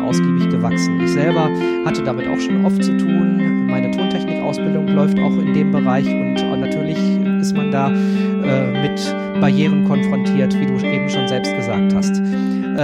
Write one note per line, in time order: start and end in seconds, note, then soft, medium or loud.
0.00 0.11 A3 medium
0.00 0.71 C4 medium
0.00 0.11 D#4 medium
0.00 0.11 A4 medium
0.11 1.60 F3 medium
0.41 1.89 A3 medium
0.71 2.19 C4 medium
1.00 1.60 F4 medium
1.30 2.49 A4 medium
1.61 2.50 F4 medium
1.90 2.49 A3 medium
2.20 2.50 C4 medium
2.50 3.08 G3 medium
2.80 3.38 C4 soft
3.09 4.57 G3 soft
3.39 4.88 C4 soft
3.69 4.27 D#4 soft
3.98 6.36 G4 soft
4.28 5.77 D#4 soft
4.58 4.87 G3 soft
4.88 5.47 G3 medium
5.17 5.76 C4 soft
5.47 6.95 G3 soft
5.77 7.26 C4 soft
6.06 6.64 D#4 soft
6.36 7.58 G4 soft
6.65 7.25 D#4 soft
6.96 7.25 G3 soft
7.25 7.85 G3 medium
7.55 8.14 A3 soft
7.86 9.35 G3 soft
8.15 9.64 A3 soft
8.44 9.04 D4 medium
8.75 10.24 G4 medium
9.05 10.54 D4 medium
9.35 9.64 G3 soft
9.65 10.24 G3 medium
9.94 10.53 A3 medium
10.25 11.72 G3 soft
10.54 12.03 A3 soft
10.84 11.43 D4 medium
11.14 12.03 G4 medium
11.44 12.03 D4 medium
11.73 12.02 G3 medium
12.03 12.62 G3 soft
12.32 12.78 C4 soft
12.63 12.78 G3 soft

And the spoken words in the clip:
ausgiebig gewachsen. Ich selber hatte damit auch schon oft zu tun. Meine Tontechnik-Ausbildung läuft auch in dem Bereich und natürlich ist man da äh, mit Barrieren konfrontiert, wie du eben schon selbst gesagt hast. Äh,